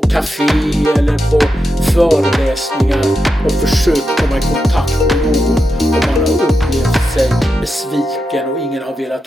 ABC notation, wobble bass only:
X:1
M:4/4
L:1/16
Q:"Swing 16ths" 1/4=130
K:Gm
V:1 name="Wobble bass" clef=bass
G,,,2 z2 G,,,3 z6 F,,,3 | G,,,2 G,,2 z4 G,,3 G,,,4 G,,, | E,,,2 z2 E,,,3 z6 B,,,3 | E,,,2 E,,2 E,,3 z8 z |
G,,,2 z12 z2 |]